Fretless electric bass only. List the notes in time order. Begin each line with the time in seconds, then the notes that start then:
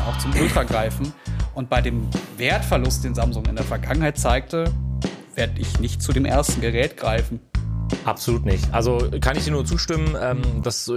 Already playing: C2
0.56 muted fretless electric bass stroke
0.70 B1
1.27 A1
1.77 B1
2.51 B1
2.86 C2
3.59 B1
4.17 B1
4.68 C2
5.40 F1
6.35 muted fretless electric bass stroke
6.48 C2
7.07 B1
7.56 A1
8.31 C#2
9.39 D#2
9.96 C#2
10.31 C#3
10.44 C#2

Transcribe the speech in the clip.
auch zum Ultra greifen. Und bei dem Wertverlust, den Samsung in der Vergangenheit zeigte, werde ich nicht zu dem ersten Gerät greifen. Absolut nicht. Also kann ich dir nur zustimmen. Ähm, das